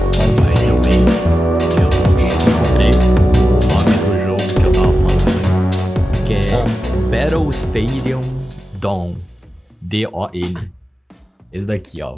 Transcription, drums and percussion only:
0.13 shaker medium
0.20 closed hi-hat medium
0.38 kick loud
0.56 closed hi-hat loud
0.56 mid tom medium
0.83 shaker medium
0.91 closed hi-hat medium
1.07 snare loud
1.60 closed hi-hat medium
1.71 shaker medium
1.77 kick loud
1.91 closed hi-hat medium
2.05 kick loud
2.30 closed hi-hat medium
2.40 shaker soft
2.47 snare loud
2.58 mid tom soft
2.65 closed hi-hat medium
2.92 shaker medium
3.00 closed hi-hat medium
3.17 kick loud
3.34 closed hi-hat medium
3.34 mid tom medium
3.61 shaker medium
3.69 closed hi-hat medium
3.79 shaker medium
3.87 snare loud
4.39 closed hi-hat medium
4.49 shaker medium
4.56 kick loud
4.74 closed hi-hat medium
4.84 kick loud
5.09 closed hi-hat medium
5.19 shaker soft
5.27 snare loud
5.37 mid tom soft
5.44 closed hi-hat medium
5.72 shaker medium
5.78 closed hi-hat medium
5.96 kick loud
6.13 closed hi-hat medium
6.13 mid tom medium
6.42 shaker medium
6.48 closed hi-hat medium
6.66 snare loud
6.84 closed hi-hat medium
7.29 shaker medium
7.36 kick loud
7.53 closed hi-hat medium
7.63 kick loud
7.88 closed hi-hat medium
7.98 shaker medium
8.06 snare loud
8.16 mid tom soft
8.23 closed hi-hat medium
8.50 shaker medium
8.58 closed hi-hat medium
8.75 kick loud
8.92 closed hi-hat medium
8.92 mid tom medium
9.03 kick medium
9.20 shaker medium
9.28 closed hi-hat medium
9.38 mid tom medium
9.38 shaker medium
9.45 snare loud
9.62 closed hi-hat soft
9.65 closed hi-hat medium
9.68 closed hi-hat medium
9.97 closed hi-hat medium
10.08 shaker medium

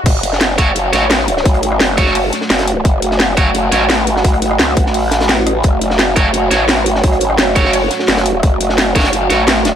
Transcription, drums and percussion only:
0.06 kick loud
0.06 closed hi-hat medium
0.06 crash loud
0.23 closed hi-hat loud
0.23 closed hi-hat medium
0.33 snare medium
0.41 snare loud
0.41 closed hi-hat medium
0.41 closed hi-hat loud
0.58 kick loud
0.58 closed hi-hat loud
0.58 closed hi-hat medium
0.76 closed hi-hat medium
0.93 snare medium
0.93 closed hi-hat loud
0.93 closed hi-hat medium
1.02 cross-stick soft
1.10 snare loud
1.10 closed hi-hat medium
1.19 cross-stick soft
1.19 snare soft
1.28 closed hi-hat loud
1.28 closed hi-hat medium
1.37 snare medium
1.45 kick loud
1.45 closed hi-hat medium
1.54 cross-stick soft
1.54 closed hi-hat soft
1.63 closed hi-hat medium
1.63 closed hi-hat loud
1.72 cross-stick soft
1.80 snare loud
1.80 closed hi-hat medium
1.98 kick loud
1.98 closed hi-hat medium
2.06 snare soft
2.15 closed hi-hat medium
2.15 open hi-hat medium
2.33 snare soft
2.33 closed hi-hat medium
2.41 snare medium
2.50 snare loud
2.50 closed hi-hat medium
2.59 snare loud
2.59 closed hi-hat medium
2.68 closed hi-hat loud
2.68 closed hi-hat medium
2.85 kick loud
2.85 closed hi-hat medium
3.02 closed hi-hat medium
3.02 closed hi-hat loud
3.11 snare medium
3.19 snare loud
3.19 closed hi-hat medium
3.37 kick loud
3.37 closed hi-hat loud
3.37 closed hi-hat medium
3.55 closed hi-hat medium
3.72 snare medium
3.72 closed hi-hat medium
3.81 cross-stick soft
3.90 snare loud
3.90 closed hi-hat medium
3.90 closed hi-hat loud
3.98 cross-stick soft
3.98 snare soft
4.07 closed hi-hat loud
4.07 closed hi-hat medium
4.17 snare medium
4.24 kick loud
4.24 closed hi-hat loud
4.24 closed hi-hat medium
4.33 cross-stick soft
4.33 closed hi-hat soft
4.42 closed hi-hat medium
4.51 cross-stick soft
4.59 snare loud
4.59 closed hi-hat medium
4.77 kick loud
4.77 closed hi-hat medium
4.86 snare medium
4.94 closed hi-hat medium
4.94 open hi-hat medium
5.11 snare loud
5.11 closed hi-hat loud
5.11 closed hi-hat medium
5.20 snare loud
5.20 closed hi-hat medium
5.29 snare loud
5.29 closed hi-hat medium
5.46 cross-stick medium
5.46 closed hi-hat medium
5.63 kick loud
5.63 closed hi-hat loud
5.63 closed hi-hat medium
5.81 closed hi-hat medium
5.90 snare medium
5.99 snare loud
5.99 closed hi-hat medium
6.16 kick loud
6.16 closed hi-hat medium
6.34 closed hi-hat medium
6.51 snare medium
6.51 closed hi-hat medium
6.60 cross-stick soft
6.69 snare loud
6.69 closed hi-hat medium
6.69 closed hi-hat loud
6.77 cross-stick soft
6.77 snare soft
6.86 closed hi-hat medium
6.86 closed hi-hat loud
6.95 snare medium
7.04 kick loud
7.04 closed hi-hat medium
7.12 cross-stick soft
7.12 closed hi-hat soft
7.21 closed hi-hat medium
7.21 closed hi-hat loud
7.30 cross-stick soft
7.38 snare loud
7.38 closed hi-hat loud
7.38 closed hi-hat medium
7.56 kick loud
7.56 closed hi-hat medium
7.64 snare soft
7.73 closed hi-hat medium
7.73 open hi-hat medium
7.91 snare medium
7.91 closed hi-hat medium
7.99 snare medium
8.08 snare loud
8.08 closed hi-hat medium
8.17 snare loud
8.17 closed hi-hat medium
8.26 closed hi-hat loud
8.26 closed hi-hat medium
8.43 kick loud
8.43 closed hi-hat medium
8.61 closed hi-hat medium
8.61 closed hi-hat loud
8.69 snare medium
8.78 snare loud
8.78 closed hi-hat medium
8.78 closed hi-hat loud
8.95 kick loud
8.95 snare medium
8.95 closed hi-hat loud
8.95 closed hi-hat medium
9.00 snare medium
9.00 closed hi-hat medium
9.04 snare loud
9.04 closed hi-hat medium
9.13 closed hi-hat medium
9.30 snare medium
9.30 closed hi-hat medium
9.30 closed hi-hat loud
9.47 snare loud
9.47 closed hi-hat loud
9.47 closed hi-hat medium
9.56 cross-stick soft
9.56 snare soft
9.65 snare loud
9.65 closed hi-hat medium
9.65 closed hi-hat loud

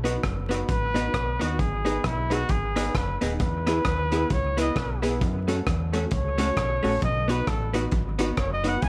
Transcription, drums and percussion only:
0.05 closed hi-hat medium
0.23 kick loud
0.23 cross-stick loud
0.23 closed hi-hat medium
0.51 closed hi-hat medium
0.69 kick loud
0.69 closed hi-hat medium
0.96 closed hi-hat medium
1.14 kick loud
1.14 cross-stick loud
1.14 closed hi-hat medium
1.41 closed hi-hat medium
1.59 kick loud
1.59 closed hi-hat medium
1.86 closed hi-hat medium
2.04 kick loud
2.04 cross-stick loud
2.04 closed hi-hat medium
2.31 closed hi-hat medium
2.49 kick loud
2.49 closed hi-hat medium
2.77 cross-stick medium
2.77 closed hi-hat loud
2.95 kick loud
2.95 cross-stick loud
2.95 closed hi-hat medium
3.21 closed hi-hat medium
3.40 kick loud
3.40 closed hi-hat medium
3.67 cross-stick medium
3.67 closed hi-hat medium
3.85 kick loud
3.85 cross-stick loud
3.85 closed hi-hat medium
4.12 closed hi-hat medium
4.30 kick loud
4.30 closed hi-hat medium
4.58 closed hi-hat loud
4.76 kick loud
4.76 cross-stick loud
4.76 closed hi-hat medium
5.03 closed hi-hat medium
5.21 kick loud
5.21 closed hi-hat medium
5.48 closed hi-hat medium
5.67 kick loud
5.67 cross-stick loud
5.67 closed hi-hat medium
5.94 closed hi-hat medium
6.11 kick loud
6.11 closed hi-hat medium
6.38 closed hi-hat loud
6.57 kick loud
6.57 cross-stick loud
6.57 closed hi-hat medium
6.84 open hi-hat medium
7.02 kick loud
7.02 closed hi-hat medium
7.29 closed hi-hat medium
7.47 kick loud
7.47 cross-stick loud
7.47 closed hi-hat medium
7.74 closed hi-hat medium
7.92 kick loud
7.92 closed hi-hat medium
8.19 closed hi-hat loud
8.37 kick loud
8.37 cross-stick loud
8.37 closed hi-hat medium
8.64 closed hi-hat medium
8.82 kick loud
8.82 closed hi-hat medium

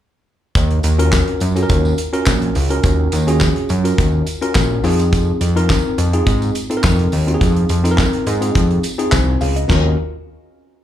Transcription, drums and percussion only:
0.55 kick loud
0.55 closed hi-hat medium
0.55 tambourine medium
0.71 closed hi-hat soft
0.83 closed hi-hat medium
0.83 tambourine medium
0.99 closed hi-hat medium
1.12 kick loud
1.12 snare loud
1.12 clap medium
1.12 tambourine loud
1.27 closed hi-hat soft
1.40 closed hi-hat medium
1.40 tambourine soft
1.56 closed hi-hat medium
1.56 tambourine soft
1.69 kick loud
1.69 closed hi-hat medium
1.69 tambourine soft
1.85 tambourine soft
1.98 closed hi-hat medium
1.98 tambourine medium
2.13 closed hi-hat soft
2.26 kick loud
2.26 snare loud
2.26 clap medium
2.26 tambourine medium
2.42 closed hi-hat soft
2.55 open hi-hat medium
2.55 tambourine soft
2.70 closed hi-hat medium
2.83 kick loud
2.83 closed hi-hat medium
2.83 tambourine soft
3.12 closed hi-hat medium
3.12 tambourine medium
3.28 closed hi-hat medium
3.28 tambourine soft
3.41 kick loud
3.41 snare loud
3.41 clap medium
3.41 tambourine loud
3.56 closed hi-hat soft
3.69 closed hi-hat medium
3.69 tambourine soft
3.85 closed hi-hat medium
3.85 tambourine soft
3.98 kick loud
3.98 closed hi-hat medium
3.98 tambourine soft
4.26 closed hi-hat medium
4.26 tambourine medium
4.42 closed hi-hat medium
4.55 kick loud
4.55 snare loud
4.55 clap medium
4.55 tambourine loud
4.84 open hi-hat medium
4.84 tambourine soft
4.99 closed hi-hat medium
4.99 tambourine soft
5.13 kick loud
5.13 closed hi-hat medium
5.13 tambourine soft
5.41 closed hi-hat medium
5.41 tambourine medium
5.57 closed hi-hat medium
5.70 kick loud
5.70 snare loud
5.70 clap medium
5.70 tambourine medium
5.98 closed hi-hat medium
5.98 tambourine soft
6.13 closed hi-hat soft
6.27 kick loud
6.27 closed hi-hat medium
6.27 tambourine soft
6.42 closed hi-hat soft
6.42 tambourine soft
6.55 closed hi-hat medium
6.55 tambourine medium
6.71 closed hi-hat soft
6.83 kick loud
6.83 snare loud
6.83 clap medium
6.83 tambourine medium
6.99 closed hi-hat soft
7.12 open hi-hat medium
7.12 tambourine soft
7.28 closed hi-hat medium
7.41 kick loud
7.41 closed hi-hat medium
7.41 tambourine soft
7.56 closed hi-hat soft
7.69 closed hi-hat medium
7.69 tambourine soft
7.85 closed hi-hat medium
7.85 tambourine soft
7.98 kick loud
7.98 snare loud
7.98 clap medium
7.98 tambourine medium
8.13 closed hi-hat soft
8.26 closed hi-hat medium
8.26 tambourine soft
8.42 closed hi-hat soft
8.42 tambourine soft
8.55 kick loud
8.55 closed hi-hat medium
8.55 tambourine soft
8.71 closed hi-hat soft
8.83 closed hi-hat medium
8.83 tambourine medium
8.99 closed hi-hat medium
9.12 kick loud
9.12 snare loud
9.12 clap medium
9.12 tambourine medium
9.41 open hi-hat medium
9.41 tambourine soft
9.56 closed hi-hat soft
9.70 kick medium
9.70 snare medium
9.70 tambourine medium
9.70 crash medium

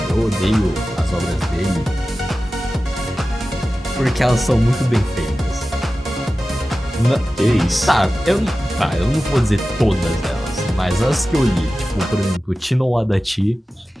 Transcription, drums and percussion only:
0.10 kick loud
0.10 closed hi-hat medium
0.10 ride medium
0.21 closed hi-hat soft
0.32 open hi-hat loud
0.32 ride medium
0.43 clap soft
0.43 closed hi-hat medium
0.54 kick loud
0.54 clap loud
0.54 closed hi-hat medium
0.54 ride medium
0.65 closed hi-hat soft
0.76 open hi-hat loud
0.76 mid tom medium
0.76 ride medium
0.87 closed hi-hat medium
0.98 kick loud
0.98 closed hi-hat medium
0.98 ride medium
1.09 closed hi-hat soft
1.09 mid tom medium
1.20 open hi-hat loud
1.20 ride medium
1.31 closed hi-hat medium
1.42 kick loud
1.42 clap loud
1.42 closed hi-hat medium
1.42 ride medium
1.53 closed hi-hat soft
1.64 open hi-hat loud
1.64 ride medium
1.75 closed hi-hat medium
1.75 mid tom medium
1.86 kick loud
1.86 closed hi-hat medium
1.86 ride medium
1.97 closed hi-hat soft
2.08 open hi-hat loud
2.08 ride medium
2.19 closed hi-hat medium
2.30 kick loud
2.30 clap loud
2.30 closed hi-hat medium
2.30 ride medium
2.52 open hi-hat loud
2.52 ride medium
2.63 closed hi-hat medium
2.74 kick loud
2.74 closed hi-hat medium
2.74 ride medium
2.85 closed hi-hat soft
2.96 open hi-hat loud
2.96 mid tom medium
2.96 ride medium
3.07 closed hi-hat medium
3.19 kick loud
3.19 clap loud
3.19 closed hi-hat medium
3.19 mid tom medium
3.19 ride medium
3.41 open hi-hat loud
3.41 ride medium
3.52 closed hi-hat medium
3.52 mid tom medium
3.63 kick loud
3.63 closed hi-hat medium
3.63 ride medium
3.74 closed hi-hat soft
3.85 open hi-hat loud
3.85 ride medium
3.96 clap soft
3.96 closed hi-hat medium
4.07 kick loud
4.07 clap loud
4.07 closed hi-hat medium
4.07 ride medium
4.18 closed hi-hat soft
4.29 open hi-hat loud
4.29 mid tom medium
4.29 ride medium
4.40 closed hi-hat medium
4.51 kick loud
4.51 closed hi-hat medium
4.51 ride medium
4.62 closed hi-hat soft
4.62 mid tom medium
4.73 open hi-hat loud
4.73 ride medium
4.84 closed hi-hat medium
4.95 kick loud
4.95 clap loud
4.95 closed hi-hat medium
4.95 ride medium
5.06 closed hi-hat soft
5.17 open hi-hat medium
5.17 ride medium
5.28 closed hi-hat medium
5.28 mid tom medium
5.39 kick loud
5.39 closed hi-hat medium
5.39 ride medium
5.50 closed hi-hat soft
5.61 open hi-hat loud
5.61 ride medium
5.72 closed hi-hat medium
5.83 kick loud
5.83 clap loud
5.83 closed hi-hat medium
5.83 ride medium
6.05 open hi-hat medium
6.05 ride medium
6.16 closed hi-hat medium
6.27 kick loud
6.27 closed hi-hat medium
6.27 ride medium
6.38 closed hi-hat soft
6.49 open hi-hat loud
6.49 mid tom medium
6.49 ride medium
6.60 closed hi-hat medium
6.71 kick loud
6.71 clap loud
6.71 closed hi-hat medium
6.71 mid tom medium
6.71 ride medium
6.93 open hi-hat loud
6.93 ride medium
7.05 closed hi-hat medium
7.05 mid tom medium
7.16 kick loud
7.16 closed hi-hat medium
7.16 ride medium
7.27 closed hi-hat soft
7.38 open hi-hat loud
7.38 ride medium
7.49 clap soft
7.49 closed hi-hat medium
7.60 kick loud
7.60 clap loud
7.60 closed hi-hat medium
7.60 ride medium
7.71 closed hi-hat soft
7.82 open hi-hat medium
7.82 mid tom medium
7.82 ride medium
7.93 closed hi-hat medium
8.04 kick loud
8.04 closed hi-hat medium
8.04 ride medium
8.15 closed hi-hat soft
8.15 mid tom medium
8.26 open hi-hat loud
8.26 ride medium
8.37 closed hi-hat medium
8.48 kick loud
8.48 clap loud
8.48 closed hi-hat medium
8.48 ride medium
8.59 closed hi-hat soft
8.70 open hi-hat medium
8.70 ride medium
8.81 closed hi-hat medium
8.81 mid tom medium
8.92 kick loud
8.92 closed hi-hat medium
8.92 ride medium
9.03 closed hi-hat soft
9.14 open hi-hat loud
9.14 ride medium
9.25 closed hi-hat medium
9.36 kick loud
9.36 clap loud
9.36 closed hi-hat medium
9.36 ride medium
9.58 open hi-hat medium
9.58 ride medium
9.69 closed hi-hat medium
9.80 kick loud
9.80 closed hi-hat medium
9.80 ride medium
9.91 closed hi-hat soft
10.02 open hi-hat loud
10.02 mid tom medium
10.02 ride medium
10.13 closed hi-hat medium
10.24 kick loud
10.24 clap loud
10.24 closed hi-hat medium
10.24 mid tom medium
10.24 ride medium
10.46 open hi-hat medium
10.46 ride medium
10.57 closed hi-hat medium
10.57 mid tom medium
10.69 kick loud
10.69 closed hi-hat medium
10.69 ride medium
10.80 closed hi-hat soft
10.91 open hi-hat loud
10.91 ride medium
11.02 clap soft
11.02 closed hi-hat medium
11.13 kick loud
11.13 clap loud
11.13 closed hi-hat medium
11.13 ride medium
11.24 closed hi-hat soft
11.35 open hi-hat medium
11.35 mid tom medium
11.35 ride medium
11.46 closed hi-hat medium
11.57 kick loud
11.57 closed hi-hat medium
11.57 ride medium
11.68 closed hi-hat soft
11.68 mid tom medium
11.79 open hi-hat loud
11.79 ride medium
11.90 closed hi-hat medium
12.01 clap loud
12.01 closed hi-hat medium
12.01 ride medium
12.12 closed hi-hat soft
12.23 open hi-hat medium
12.23 ride medium

